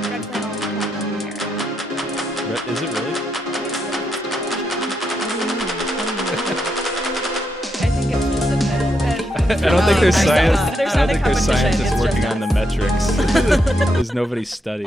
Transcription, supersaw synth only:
X:1
M:4/4
L:1/16
Q:"Swing 16ths" 1/4=154
K:Fm
V:1 name="Supersaw synth"
[A,EGcf] z2 [A,EGce]3 [A,EGcg]3 [A,EGca]2 [A,EGcg] z2 [A,EGce]2 | [DFAcf] z2 [DFAce]3 [DFAca]2 [DFAcf] z2 [DFAce]3 [DFAca]2 | [DFAcf] z2 [DFAce]3 [DFAca]2 [DFAcf] z2 [DFAce]3 [CFAca]2 | [CFAcf] z2 [CFAce] [CFAcf] z2 [CFAce] [CFAcf] z2 [CFAce] [CFAcf] z2 [CFAce] |
[CFAcf] z [CFAcf] z [CFAcf] z [CFAcf] z [CFAcf] z [CFAcf] z4 z | [DFAcf] z2 [DFAce]3 [DFAca]3 [DFAcb]2 z [DFAcb] z3 | [B,EAdf] z2 [B,EAde]3 [B,EAdg]3 [B,EAda]2 z [B,EAda] z3 | [A,EGcf] z2 [A,EGce]3 [A,EGcg]3 [A,EGca]2 z [A,EGca] z3 |
[A,EGcf] z2 [A,EGce]3 [A,EGcg]3 [A,EGca]2 [A,EGca]3 [A,EGce]2 |]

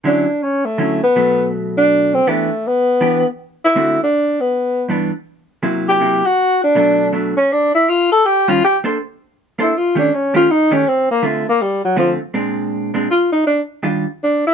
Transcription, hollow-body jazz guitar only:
X:1
M:3/4
L:1/8
Q:"Swing" 1/4=161
K:D
V:1 name="Hollow-body jazz guitar"
[D,F,CE] z3 [D,F,CE] z | [B,,F,A,]4- [B,,F,A,] z | [E,B,DG] z3 [E,B,DG] z | z2 [D,A,=CF] z3 |
z2 [G,,E,B,D] z3 | [=C,F,_B,E]2 [C,F,B,E] z3 | [B,,F,A,D]2 [B,,F,A,D] z3 | z3 [_E,G,_D=F] z [_B,=DA=c] |
[K:Bb] z3 [B,DAc] z [E,A,_DG] | z [E,A,_DG] z [E,A,DG] z2 | [D,A,CF] z3 [D,A,CF] z | [B,,_A,CD]3 [B,,A,CD] z2 |
z2 [E,G,DF] z3 |]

